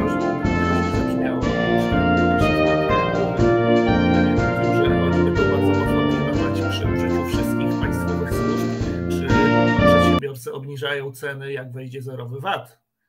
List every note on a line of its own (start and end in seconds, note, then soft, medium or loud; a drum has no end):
0.00 0.35 C2 medium
0.00 1.25 F3 medium
0.00 1.25 A3 medium
0.00 0.65 D4 medium
0.00 0.43 F4 medium
0.00 1.38 F4 medium
0.00 1.38 A4 medium
0.20 0.29 A3 medium
0.20 0.29 C4 medium
0.20 0.29 F4 medium
0.20 snare soft
0.43 0.84 F2 medium
0.43 1.13 A4 medium
0.43 concert bass drum medium
0.43 snare medium
0.68 0.77 A3 medium
0.68 0.78 C4 medium
0.68 0.78 F4 medium
0.92 1.34 C2 medium
0.92 1.39 C4 medium
0.92 concert bass drum medium
0.92 snare medium
1.18 1.27 A3 medium
1.18 1.27 C4 medium
1.18 1.26 F4 medium
1.41 1.83 A#1 medium
1.41 2.37 F3 medium
1.41 1.87 A#3 medium
1.41 3.35 A#3 medium
1.41 2.36 F4 medium
1.41 3.21 A#4 medium
1.41 1.88 D5 loud
1.41 concert bass drum medium
1.41 snare medium
1.41 crash soft
1.66 1.75 A#3 medium
1.66 1.75 F4 medium
1.80 snare medium
1.91 2.32 F2 medium
1.91 2.37 D4 medium
1.91 2.37 F5 medium
1.91 concert bass drum medium
2.15 2.24 A#3 medium
2.15 2.24 F4 medium
2.15 snare soft
2.40 2.81 D#2 medium
2.40 3.35 G3 medium
2.40 3.35 D#4 medium
2.40 3.21 G4 medium
2.40 2.86 D#5 loud
2.40 concert bass drum medium
2.40 snare medium
2.64 2.73 A#3 medium
2.64 2.74 G4 medium
2.64 snare medium
2.89 3.30 A#1 medium
2.89 3.12 C5 loud
2.89 concert bass drum medium
3.13 3.23 A#3 medium
3.13 3.22 G4 medium
3.13 3.38 A#4 medium
3.13 snare medium
3.38 3.79 A#2 medium
3.38 5.35 F3 medium
3.38 5.32 A#3 medium
3.38 3.91 F4 medium
3.38 5.36 F4 medium
3.38 5.31 A#4 medium
3.38 3.88 D5 loud
3.38 concert bass drum medium
3.38 snare medium
3.64 3.72 A#3 medium
3.64 3.73 D4 medium
3.64 3.72 F4 medium
3.75 snare medium
3.86 4.24 F2 medium
3.86 4.41 D4 medium
3.86 4.33 G5 loud
3.86 concert bass drum medium
4.13 4.22 A#3 medium
4.13 4.22 D4 medium
4.13 4.22 F4 medium
4.13 snare medium
4.36 4.78 A#2 medium
4.36 5.37 F4 medium
4.36 4.87 F5 medium
4.36 concert bass drum medium
4.36 snare medium
4.62 4.71 A#3 medium
4.62 4.71 D4 medium
4.62 4.72 F4 medium
4.62 snare soft
4.86 5.27 F2 medium
4.86 5.11 D5 medium
4.86 concert bass drum medium
5.10 5.20 A#3 medium
5.10 5.20 D4 medium
5.10 5.20 F4 medium
5.10 5.21 A#4 medium
5.10 snare soft
5.35 5.77 G2 medium
5.35 6.35 D3 medium
5.35 6.80 A#3 medium
5.35 6.30 D4 medium
5.35 5.82 G4 medium
5.35 5.81 A#4 loud
5.35 6.79 A#4 medium
5.35 concert bass drum medium
5.35 snare medium
5.35 crash soft
5.59 5.69 A#3 medium
5.59 5.69 D4 medium
5.59 5.68 G4 medium
5.73 snare soft
5.84 6.25 D2 medium
5.84 6.32 D4 medium
5.84 6.31 D5 medium
5.84 concert bass drum medium
6.09 6.18 A#3 medium
6.09 6.18 D4 medium
6.09 6.18 G4 medium
6.09 snare soft
6.33 6.74 G2 medium
6.33 6.81 E3 medium
6.33 6.84 E4 medium
6.33 6.71 E4 medium
6.33 6.46 C5 medium
6.33 concert bass drum medium
6.33 snare medium
6.58 6.68 A#3 soft
6.58 6.68 C4 medium
6.58 6.67 E4 medium
6.58 6.71 A#4 medium
6.58 snare soft
6.83 7.24 F2 medium
6.83 7.33 F3 medium
6.83 7.32 C4 medium
6.83 7.31 F4 medium
6.83 7.30 F4 medium
6.83 7.07 A4 medium
6.83 7.32 C5 medium
6.83 concert bass drum medium
7.08 7.17 F3 soft
7.08 7.17 C4 soft
7.08 7.17 F4 soft
7.08 7.32 C5 medium
7.08 snare soft
7.32 7.73 A#2 medium
7.32 9.01 F3 medium
7.32 9.01 D4 medium
7.32 7.73 F4 soft
7.32 8.76 A#4 medium
7.32 7.76 D5 soft
7.32 concert bass drum medium
7.32 snare medium
7.57 7.66 F3 soft
7.57 7.66 D4 soft
7.57 7.66 F4 soft
7.70 snare soft
7.80 8.22 F2 medium
7.80 8.27 D4 medium
7.80 concert bass drum medium
8.06 8.15 F3 soft
8.06 8.15 D4 soft
8.06 8.16 F4 soft
8.06 snare soft
8.30 8.71 A#2 medium
8.30 8.77 G4 medium
8.30 concert bass drum medium
8.30 snare medium
8.55 8.64 F3 soft
8.55 8.64 D4 soft
8.55 8.64 F4 soft
8.79 9.21 F2 medium
8.79 9.29 F4 medium
8.79 concert bass drum medium
8.79 snare medium
9.05 9.14 F3 soft
9.05 9.14 D4 soft
9.05 9.14 F4 soft
9.28 9.70 A#2 medium
9.28 10.19 F3 medium
9.28 10.19 D4 medium
9.28 9.75 D4 medium
9.28 9.74 A#4 loud
9.28 9.75 A#4 medium
9.28 9.78 A#5 medium
9.28 concert bass drum medium
9.28 snare medium
9.28 crash medium
9.53 9.62 F3 medium
9.53 9.62 D4 medium
9.53 9.62 F4 medium
9.66 snare medium
9.77 10.19 F2 medium
9.77 10.19 A#3 medium
9.77 10.19 D5 loud
9.77 10.19 D6 loud
9.77 concert bass drum medium
10.02 10.11 F3 medium
10.02 10.11 D4 medium
10.02 10.11 F4 medium
10.02 snare medium